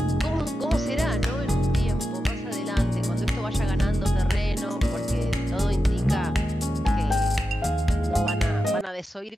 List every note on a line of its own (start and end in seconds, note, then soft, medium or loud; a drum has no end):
0.00 0.39 F1 medium
0.00 0.71 A#2 medium
0.00 6.85 F3 medium
0.00 0.20 G#3 medium
0.00 6.87 A#3 medium
0.00 0.45 C#4 medium
0.00 6.87 D#4 medium
0.00 1.48 G#4 medium
0.00 6.87 G#4 medium
0.09 shaker soft
0.21 0.97 G#3 medium
0.21 finger snap medium
0.21 kick medium
0.21 shaker soft
0.46 1.22 C#4 medium
0.46 open hi-hat medium
0.46 shaker medium
0.61 shaker soft
0.71 2.76 A#2 medium
0.71 kick medium
0.71 shaker soft
0.86 shaker soft
0.97 1.41 A#1 medium
0.97 1.73 G#3 medium
0.97 open hi-hat medium
0.97 shaker medium
1.12 shaker soft
1.23 2.50 C#4 medium
1.23 finger snap loud
1.23 kick loud
1.23 shaker soft
1.48 1.93 F1 medium
1.48 1.99 G#4 medium
1.48 open hi-hat medium
1.48 shaker medium
1.63 shaker soft
1.74 2.25 G#3 medium
1.74 kick medium
1.74 shaker soft
1.89 shaker soft
1.99 3.54 G#4 medium
1.99 open hi-hat medium
1.99 shaker medium
2.15 shaker soft
2.25 3.03 G#3 medium
2.25 finger snap medium
2.25 kick loud
2.25 shaker soft
2.51 3.27 C#4 medium
2.51 open hi-hat medium
2.51 shaker medium
2.66 shaker soft
2.77 3.46 A#1 medium
2.77 4.81 A#2 medium
2.77 kick medium
2.77 shaker soft
2.92 shaker soft
3.03 3.79 G#3 medium
3.03 open hi-hat medium
3.03 shaker medium
3.17 shaker soft
3.28 4.56 C#4 medium
3.28 finger snap loud
3.28 kick loud
3.28 shaker soft
3.54 3.98 F1 medium
3.54 4.04 G#4 medium
3.54 open hi-hat medium
3.54 shaker medium
3.68 shaker soft
3.79 4.30 G#3 medium
3.79 kick medium
3.79 shaker soft
3.94 shaker soft
4.05 4.49 F1 medium
4.05 5.59 G#4 medium
4.05 open hi-hat medium
4.05 shaker medium
4.19 shaker soft
4.31 5.07 G#3 medium
4.31 finger snap medium
4.31 kick loud
4.31 shaker soft
4.57 5.33 C#4 medium
4.57 open hi-hat medium
4.57 shaker medium
4.71 shaker soft
4.81 6.87 A#2 medium
4.81 kick loud
4.81 shaker soft
4.87 shaker soft
4.90 shaker soft
4.93 shaker soft
4.97 shaker soft
5.00 shaker soft
5.03 shaker soft
5.06 5.52 A#1 medium
5.06 5.85 G#3 medium
5.06 open hi-hat medium
5.06 shaker soft
5.09 shaker medium
5.15 shaker soft
5.21 shaker soft
5.33 6.60 C#4 medium
5.33 finger snap loud
5.33 kick medium
5.33 shaker soft
5.47 shaker soft
5.59 5.84 F1 medium
5.59 6.10 G#4 medium
5.59 open hi-hat medium
5.59 shaker medium
5.73 shaker soft
5.85 6.10 A#1 medium
5.85 6.35 G#3 medium
5.85 kick medium
5.85 shaker soft
5.98 shaker soft
6.10 6.80 D#2 loud
6.10 7.63 G#4 medium
6.10 open hi-hat medium
6.24 shaker soft
6.36 7.12 G#3 medium
6.36 finger snap medium
6.36 kick medium
6.36 shaker soft
6.49 shaker soft
6.61 6.92 C#4 medium
6.61 open hi-hat medium
6.61 shaker medium
6.75 shaker soft
6.85 7.57 G#1 medium
6.85 8.81 G#2 medium
6.85 8.81 F3 medium
6.85 7.13 G#5 medium
6.85 kick medium
6.85 shaker soft
7.00 shaker soft
7.06 8.81 A#3 medium
7.10 7.89 G#3 medium
7.10 7.64 G5 loud
7.10 open hi-hat medium
7.10 shaker soft
7.14 8.81 G#4 medium
7.14 shaker soft
7.19 8.81 D#4 medium
7.19 shaker soft
7.25 shaker soft
7.30 shaker medium
7.34 finger snap loud
7.34 kick loud
7.34 shaker medium
7.39 8.66 C4 medium
7.51 claves medium
7.62 8.08 D#2 medium
7.62 8.15 G#4 medium
7.62 8.12 F5 medium
7.62 open hi-hat medium
7.62 shaker medium
7.78 shaker soft
7.88 8.41 G#3 medium
7.88 kick loud
7.88 shaker soft
8.04 shaker soft
8.13 8.59 G#2 medium
8.13 8.81 G#4 medium
8.13 8.62 F5 medium
8.13 open hi-hat medium
8.13 shaker medium
8.28 claves medium
8.28 shaker soft
8.41 8.81 G#3 medium
8.41 finger snap medium
8.41 kick loud
8.41 shaker soft
8.64 8.81 C4 medium
8.64 8.81 D#5 loud
8.64 open hi-hat medium
8.64 shaker medium